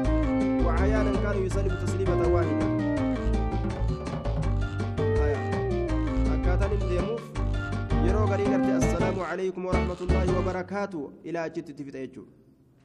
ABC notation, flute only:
X:1
M:4/4
L:1/16
Q:1/4=164
K:Gm
V:1 name="Flute"
c2 A4 G2 A4 ^F3 z | z6 c4 c4 B2 | A2 E4 z8 z2 | z6 e4 e4 d2 |
c2 A4 z8 z2 | z6 G4 z2 G4 | A2 A2 z6 ^F2 z2 F2 | d2 z12 z2 |]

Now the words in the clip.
وأحيانا كانوا يسلم تسليمة واحدة آية أكاتني ديموف yeroo garii garte assalaamu calaykum waraxmatullaahi wabarakaatu ilaa achitti itti fixa jechuu